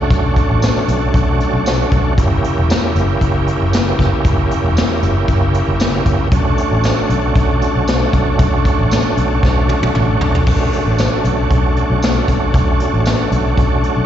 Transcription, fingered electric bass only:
0.11 B1
0.50 A1
0.88 B1
1.14 B1
1.53 B1
1.92 B1
2.05 muted fingered electric bass stroke
2.18 F#1
2.57 E1
2.95 F#1
3.21 F#1
3.60 F#1
3.99 F#1
4.13 muted fingered electric bass stroke
4.25 F#1
4.64 E1
5.03 F#1
5.28 F#1
5.68 F#1
6.06 F#1
6.20 muted fingered electric bass stroke
6.32 B1
6.71 A1
7.10 B1
7.36 B1
7.76 B1
8.13 B1
8.27 muted fingered electric bass stroke
8.39 B1
8.79 A1
9.17 B1
9.43 B1
9.83 B1
9.95 A1
10.21 B1
10.47 B1
10.86 A1
11.24 B1
11.50 B1
11.90 B1
12.28 B1
12.42 muted fingered electric bass stroke
12.54 B1
12.94 A1
13.31 B1
13.57 B1
13.97 B1

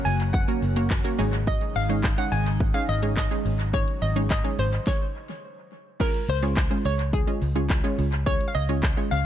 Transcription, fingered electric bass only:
0.06 F#1
0.62 F#1
1.19 G#1
1.76 G#1
2.32 G#1
2.89 G#1
3.45 G#1
4.02 G#1
4.59 G#1
6.29 C#2
6.85 C#2
7.42 C#2
7.99 C#2
8.55 C#2
9.12 C#2

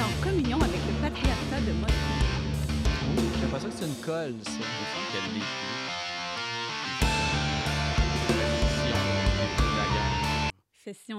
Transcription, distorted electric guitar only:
Already playing: A#3 F4
0.13 D3 A3
0.45 D3 A3
0.60 D3 A3
0.77 D3 A3
1.24 F3 C4
1.41 D3 A3
1.57 D3 A3
1.89 D3 A3 D4
2.21 C3 G3
2.37 D3 A3
2.70 D3 A3
2.86 D3 A3
3.02 D3 A3
3.34 D3 A3
4.47 D3 A3
4.62 D3 A3 D4
4.93 F3 C4
5.09 A#3 F4
5.25 D3 A3
5.41 C3 G3 C4
5.88 F3 C4 F4
6.36 A#3 F4 A#4
6.68 D3 A3
6.84 C4 G4
7.00 D3 A3 D4
7.32 D3 A3 D4
7.65 D3 A3 D4
7.96 D3 A3 D4
8.29 D3 A3 D4
8.62 D3 A3 D4
8.94 D3 A3 D4
9.25 D3 A3 D4
9.58 D3 A3 D4
9.90 D3 A3 D4
10.23 D3 A3 D4

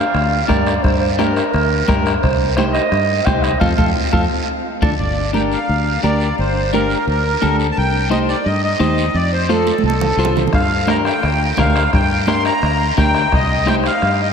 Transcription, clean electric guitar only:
0.48 D4 G4 A#4
1.19 D4 G4 A#4
1.88 D4 G4 A#4
2.58 D#4 G4 C5
3.27 D#4 G4 C5
3.61 C4 F4 A4
3.77 C4 F4 A4
4.13 C4 F4 A4
4.82 D4 F4 A4
5.33 D4 G4 A#4
6.03 D4 G4 A#4
6.73 D4 G4 A#4
7.42 D4 G4 A4
8.10 D#4 G4 C5
8.80 D#4 G4 C5
9.49 F4 A4 C5
10.19 F4 A4 C5
10.87 D4 G4 A#4
11.58 D4 G4 A#4
12.28 D4 G4 A#4
12.97 D4 G4 A#4
13.66 D#4 G4 C5

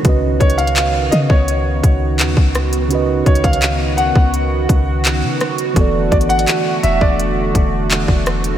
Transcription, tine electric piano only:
0.02 C#3 C#4 F#4
0.07 B4 D#5
2.88 C#3 C#4 F#4
2.93 B4 D#5
5.74 E3 B3 F#4
5.79 A4 D5

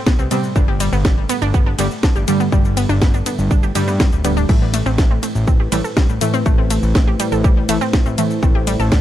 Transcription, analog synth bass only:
0.19 C2
0.56 G1
0.93 G1
1.42 G1
1.79 G1
2.16 G1
2.52 G1
2.89 G1
3.39 G1
3.75 G2
4.12 D1
4.49 A1
4.86 A1
5.35 A1
5.72 A1
6.09 A1
6.46 A1
6.83 A1
7.32 A1
7.69 A1
8.06 A1
8.43 A1
8.80 A1

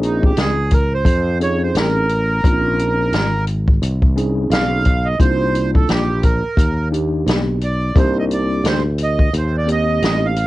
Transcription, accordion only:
0.04 D#4
0.24 G4
0.40 G#4
0.73 A#4
0.94 C5
1.43 C#5
1.63 C5
1.78 A#4
4.52 F5
5.05 D#5
5.20 C5
5.75 A4
5.89 G4
6.23 A#4
7.64 D5
7.98 C5
8.19 D#5
8.34 D5
8.68 C5
9.03 D#5
9.38 C5
9.58 D5
9.72 D#5
10.26 F5

